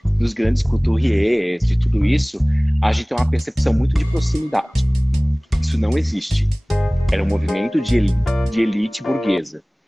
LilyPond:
<<
  \new Staff \with { instrumentName = "Grand piano" } { \time 4/4 \key ees \major \tempo 4 = 77 r1 | r1 | r8 <aes' c'' ees''>16 r8 <c'' ees''>16 <aes' c'' ees''>16 r8. <f' bes' d''>16 r8. <f' bes' d''>16 <f' bes' d''>16 | }
  \new Staff \with { instrumentName = "Fingered electric bass" } { \clef bass \time 4/4 \key ees \major aes,,16 r16 g,,16 f,,16 ees,8 r8 bes,,8 c,16 r16 d,8. r16 | ees,16 r16 d,16 c,16 bes,,8 r8 c,8 d,16 r16 ees,8. r16 | aes,,16 r16 g,,16 f,,16 ees,8 r8 bes,,8 c,16 r4 r16 | }
  \new DrumStaff \with { instrumentName = "Drums" } \drummode { \time 4/4 r4 r4 r4 r4 | hh16 hh16 hh8 <hh bd ss>16 hh16 hh16 hh16 hh16 hh16 hh8 <hh bd ss>16 hh16 hh8 | hh16 hh16 hh8 <hh bd ss>16 hh16 hh8 hh16 hh16 hh16 hh16 r4 | }
>>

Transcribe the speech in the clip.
dos grandes couturiers de tudo isso a gente tem uma percepção muito de proximidade. Isso não existe. Era um movimento de, de elite burguesa.